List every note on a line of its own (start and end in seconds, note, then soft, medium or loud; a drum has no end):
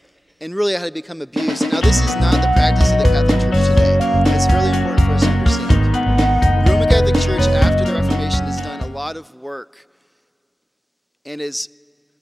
1.36 snare medium
1.48 snare medium
1.61 snare medium
1.72 snare medium
1.83 2.04 B1 medium
1.83 2.20 B2 medium
1.83 2.31 F#3 medium
1.83 2.21 F#3 medium
1.83 2.20 B3 medium
1.83 2.18 D#4 medium
1.83 kick medium
1.83 closed hi-hat medium
2.07 3.03 B3 medium
2.07 2.82 F#5 loud
2.07 closed hi-hat medium
2.19 2.51 B1 medium
2.19 2.56 F#3 soft
2.19 2.57 B3 medium
2.19 2.56 D#4 medium
2.32 2.80 F#3 medium
2.32 snare loud
2.32 closed hi-hat medium
2.56 2.98 A#1 medium
2.56 2.68 B2 medium
2.56 2.69 F#3 medium
2.56 2.69 B3 medium
2.56 3.58 D#4 medium
2.56 2.67 D#4 medium
2.56 kick medium
2.56 closed hi-hat medium
2.68 3.30 F#3 soft
2.68 3.30 B3 soft
2.68 3.29 D#4 soft
2.80 3.29 F#3 medium
2.80 3.05 D#5 medium
2.80 kick medium
2.80 closed hi-hat medium
3.04 3.46 G#1 medium
3.04 3.58 B3 soft
3.04 3.52 B4 medium
3.04 kick medium
3.04 closed hi-hat medium
3.29 3.53 B2 medium
3.29 3.52 F#3 medium
3.29 3.53 F#3 medium
3.29 3.54 B3 medium
3.29 3.55 D#4 medium
3.29 snare loud
3.29 closed hi-hat medium
3.52 3.74 F#1 medium
3.52 3.78 C#3 medium
3.52 3.75 F#3 medium
3.52 3.78 F#3 medium
3.52 3.79 A#3 medium
3.52 3.75 C#5 medium
3.52 open hi-hat medium
3.56 3.79 C#4 medium
3.75 3.98 F#1 loud
3.75 4.14 F#2 medium
3.75 4.14 C#3 medium
3.75 4.24 F#3 medium
3.75 4.15 F#3 medium
3.75 3.99 C#5 medium
3.75 kick loud
3.75 closed hi-hat medium
3.80 4.14 A#3 medium
3.80 4.13 C#4 medium
4.00 4.96 A#3 medium
4.00 4.23 F5 medium
4.00 closed hi-hat medium
4.14 4.83 F#1 medium
4.14 4.50 F#3 soft
4.14 4.51 A#3 soft
4.14 4.50 C#4 medium
4.25 4.72 F#3 medium
4.25 snare loud
4.25 closed hi-hat medium
4.49 4.62 C#3 medium
4.49 4.63 F#3 medium
4.49 4.63 A#3 medium
4.49 5.75 C#4 medium
4.49 kick medium
4.49 closed hi-hat medium
4.53 4.61 C#4 medium
4.62 5.21 F#3 soft
4.62 5.23 A#3 soft
4.62 5.22 C#4 soft
4.73 5.21 F#3 medium
4.73 closed hi-hat medium
4.97 5.39 F#1 loud
4.97 5.45 A#3 soft
4.97 kick medium
4.97 closed hi-hat medium
5.21 5.45 C#3 medium
5.21 5.69 F#3 medium
5.21 5.46 F#3 medium
5.21 5.47 A#3 medium
5.21 5.47 C#4 medium
5.21 snare loud
5.21 closed hi-hat medium
5.46 5.70 C#3 medium
5.46 5.70 F#3 medium
5.46 5.75 A#3 medium
5.46 5.70 A#3 medium
5.46 5.71 C#4 medium
5.46 kick medium
5.46 open hi-hat medium
5.69 5.91 G#1 loud
5.69 6.06 G#2 medium
5.69 6.17 D#3 medium
5.69 6.06 D#3 medium
5.69 6.06 G#3 medium
5.69 6.07 B3 medium
5.69 6.05 D#4 medium
5.69 kick loud
5.69 closed hi-hat medium
5.94 6.89 B3 medium
5.94 6.69 F#5 loud
5.94 closed hi-hat medium
6.06 6.37 G#1 medium
6.06 6.42 G#3 soft
6.06 6.42 B3 medium
6.06 6.42 D#4 medium
6.18 6.65 D#3 medium
6.18 snare loud
6.18 closed hi-hat medium
6.42 6.83 F#1 loud
6.42 6.54 D#3 medium
6.42 6.55 G#3 medium
6.42 6.54 B3 medium
6.42 7.66 D#4 medium
6.42 6.53 D#4 medium
6.42 kick medium
6.42 closed hi-hat medium
6.54 7.13 G#3 soft
6.54 7.14 B3 soft
6.54 7.14 D#4 soft
6.66 7.14 D#3 medium
6.66 6.92 D#5 loud
6.66 kick loud
6.66 closed hi-hat medium
6.90 7.31 F1 medium
6.90 7.37 B3 medium
6.90 7.41 B4 loud
6.90 kick loud
6.90 closed hi-hat medium
7.13 7.37 D#3 medium
7.13 7.61 D#3 medium
7.13 7.38 G#3 medium
7.13 7.39 B3 medium
7.13 7.39 D#4 medium
7.13 snare loud
7.13 closed hi-hat medium
7.38 7.58 F1 medium
7.38 7.62 D#3 medium
7.38 7.62 G#3 medium
7.38 7.67 B3 medium
7.38 7.63 B3 medium
7.38 7.63 D#4 medium
7.38 7.62 C#5 medium
7.38 open hi-hat medium
7.62 7.82 F#1 loud
7.62 7.98 F#2 medium
7.62 7.98 C#3 medium
7.62 8.08 F#3 medium
7.62 7.98 F#3 medium
7.62 7.98 A#3 medium
7.62 7.96 C#4 medium
7.62 7.90 D#5 loud
7.62 kick loud
7.62 closed hi-hat medium
7.85 8.80 A#3 medium
7.85 8.10 C#5 medium
7.85 closed hi-hat medium
7.98 8.66 F#1 medium
7.98 8.34 F#3 soft
7.98 8.34 A#3 medium
7.98 8.33 C#4 medium
8.09 8.57 F#3 medium
8.09 9.25 F#5 loud
8.09 snare loud
8.09 closed hi-hat medium
8.33 8.45 C#3 medium
8.33 8.46 F#3 medium
8.33 8.45 A#3 medium
8.33 10.07 C#4 medium
8.33 8.44 C#4 medium
8.33 kick medium
8.33 closed hi-hat medium
8.45 9.05 F#3 soft
8.45 9.06 A#3 soft
8.45 9.07 C#4 soft
8.58 9.04 F#3 medium
8.58 closed hi-hat medium
8.80 9.21 F#1 loud
8.80 9.27 A#3 medium
8.80 kick medium
8.80 closed hi-hat medium
9.04 9.27 C#3 medium
9.04 10.07 F#3 medium
9.04 9.29 F#3 medium
9.04 9.29 A#3 medium
9.04 9.30 C#4 medium
9.04 snare medium
9.27 9.52 C#3 medium
9.27 9.53 F#3 medium
9.27 10.06 A#3 medium
9.27 9.53 A#3 medium
9.27 snare medium
9.32 9.54 C#4 medium
9.41 snare medium